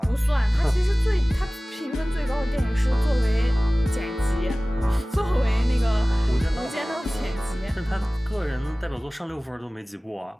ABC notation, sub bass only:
X:1
M:4/4
L:1/16
Q:"Swing 16ths" 1/4=94
K:Amix
V:1 name="Sub bass" clef=bass
A,,,8 E,,, z3 E,,,4 | A,,,8 z2 G,,, E,,,3 A,,, z | A,,,8 E,,, z3 E,,,4 | A,,,8 z2 C,,2 E,,, z2 E,,, |]